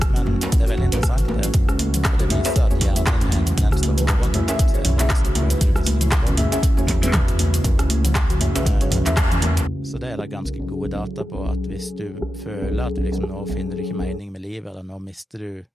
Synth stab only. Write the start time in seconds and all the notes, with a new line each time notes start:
2.30 C#4 G#4 E5
2.45 C#4 G#4 E5
2.71 C#4 G#4 C#5
2.96 C#4 G#4 E5
4.34 C#4 G#4 E5
4.49 C#4 G#4 E5
4.74 C#4 G#4 C#5
5.00 C#4 G#4 E5
6.37 C#4 G#4 E5
6.52 C#4 G#4 E5
6.77 C#4 G#4 C#5
7.03 C#4 G#4 E5
8.41 C#4 G#4 E5
8.55 C#4 G#4 E5
8.81 C#4 G#4 C#5
9.06 C#4 G#4 E5